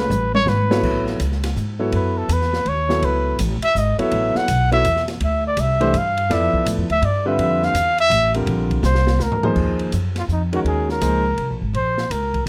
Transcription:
0.00 B4
0.10 A1, hi-hat pedal, high tom
0.35 C#5, high tom
0.46 G#1 B4, snare
0.70 F#3 B3 E4 A4 C#5, snare
0.83 A1, kick, crash
1.06 snare
1.19 C#2, hi-hat pedal, ride
1.32 snare
1.44 snare, ride
1.56 G#2, hi-hat pedal
1.79 F#3 B3 E4 A4 C#5
1.92 F#2 B4, ride
2.18 A4
2.28 E2, hi-hat pedal, ride
2.33 B4
2.41 snare
2.53 snare
2.65 D#2 C#5, ride
2.89 F#3 B3 E4 A4 C#5, snare
3.02 C#2 B4, ride
3.39 A1, hi-hat pedal, ride
3.62 E5, muted upright bass stroke, ride
3.75 G#1 D#5, hi-hat pedal
3.98 F#3 B3 E4 A4 C#5 E5, muted upright bass stroke, ride
4.11 A1, ride
4.35 F#5, muted upright bass stroke, snare
4.48 B1, hi-hat pedal, ride
4.72 F#3 B3 E4 A4 C#5 E5, ride
4.84 E2, hi-hat pedal, ride
4.96 snare
5.08 snare, ride
5.20 D2 E5, ride
5.47 D5
5.57 C2 E5, hi-hat pedal, ride
5.80 E3 A3 D4 G4 C5, ride
5.94 G2 F5, hi-hat pedal, ride
6.17 ride
6.30 F2 F3 B3 E4 A4 D5 E5, snare, ride
6.53 muted upright bass stroke, kick
6.65 A2, hi-hat pedal, ride
6.77 F2
6.90 D2 E5, ride
7.02 G2 D5, ride
7.25 D3 G3 C4 F4 B4 E5
7.38 F2, ride
7.63 F5, snare
7.74 E2, hi-hat pedal, ride
7.98 E5, ride
8.10 A1, hi-hat pedal, ride
8.34 D3 G3 C4 F4 A#4, ride
8.46 A#1, ride
8.70 kick, ride
8.83 C2 C5, snare, hi-hat pedal
8.95 snare
9.07 snare
9.19 D2 A#4, snare, hi-hat pedal
9.32 floor tom
9.43 F3 A#3 D#4 G#4 C5, floor tom
9.56 D#2, kick, crash
9.79 ride
9.92 F#2, hi-hat pedal, ride
10.16 F4, snare, ride
10.28 F2, hi-hat pedal
10.33 D#4
10.53 D#3 G#3 C#4 F#4 A#4, ride
10.64 D#2 G#4, ride
10.89 A#4, snare
11.01 C#2 F3 A#3 D#4 G#4 C5, hi-hat pedal, ride
11.38 C2, ride
11.50 A#1
11.62 G#1
11.73 A#1 C5, ride
11.98 snare
12.10 C#2 A#4, hi-hat pedal, ride
12.34 kick, ride

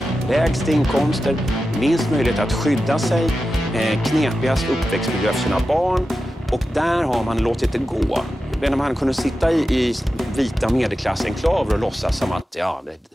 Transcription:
Already playing: B3 F#4 C#5 D5
0.07 B0
0.12 B1
0.21 ride
0.33 B0 B1
0.46 B0 B1, kick, ride
0.59 B0 B1
0.71 B0, ride
0.76 B1
0.85 D1 D2, kick
0.96 B0, snare, ride
1.00 B1
1.10 B0 B1
1.22 B0 B1, ride
1.34 B0
1.38 B1
1.48 A1 A2 A3 E4 A4, kick, ride
1.60 A1 A2
1.72 A1 A2, ride
1.85 A1 A2
1.98 A1 A2, snare, ride
2.10 A1 A2
2.25 G1 G2, kick, ride
2.38 A1 A2
2.51 A1 A2, kick, ride
2.63 A1 A2
2.75 A1 A2, ride
2.89 A1 A2
3.02 A1 A2, snare, ride
3.16 A1 A2
3.29 B1 B2, kick, ride
3.40 A1 A2
3.53 E2 E3, kick, ride
3.65 A1 A2
3.78 G2 G3, ride
3.92 A1 A2
4.04 D2 D3, snare, ride
4.18 A1 A2
4.31 ride
4.42 A1 A2
4.56 E2 E3, kick, ride
4.82 A1 A2, kick, ride
5.07 B1 B2, snare, ride
5.11 B2
5.32 B1 B2, snare
5.36 B2
5.47 floor tom
5.59 B0, kick, ride bell
5.85 B0
5.97 kick
6.10 B0, snare, ride bell
6.37 B0
6.49 kick
6.61 B0, kick, ride bell
6.87 B0
7.12 B0, snare, ride bell
7.39 B0, kick
7.64 B0, kick, ride bell
7.89 B0
8.02 kick
8.15 B0, snare, ride bell
8.40 D1
8.54 kick
8.66 C#1, kick, ride bell
8.93 C#1
9.17 D1, snare, ride bell
9.43 A1, kick
9.68 B0, kick, ride bell
9.96 B0
10.07 kick
10.19 B0, snare, ride bell
10.46 B0
10.57 kick
10.68 B0, kick, ride bell
10.96 B0
11.19 B0, snare, ride bell
11.46 B0, kick
11.70 B0, kick, ride bell
11.96 B0
12.09 kick
12.21 B0, snare, ride bell

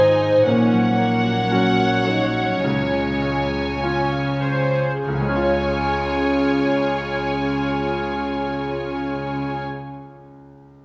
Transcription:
Already playing: G#1 G#2 D#3 G#3 C4 D#4 G#4 C5 D#5 G#5
0.21 D#4
0.45 A#1 A#2 C#4 A#4 C#5 F#5
0.72 F#3
0.97 A#3 C#4
1.24 F#4
1.50 F#3 C#4 F#4 F#5
1.78 C#5
2.06 D#4 F#4
2.33 C#4
2.62 C#2 C#3 G#3 F4 G#5
2.91 C#4
3.21 F4
3.52 C#5
3.80 C#4 F4 G#5
3.84 C#4
4.12 F5
4.42 C5 C#5
4.74 G#4
5.05 C#2 C#3 C#4 F4 G#4 C#5 G#5
5.13 C#3 G#3
5.20 G#3 C#4
5.27 C#4 F4
5.34 F4 C#5
5.43 C#5

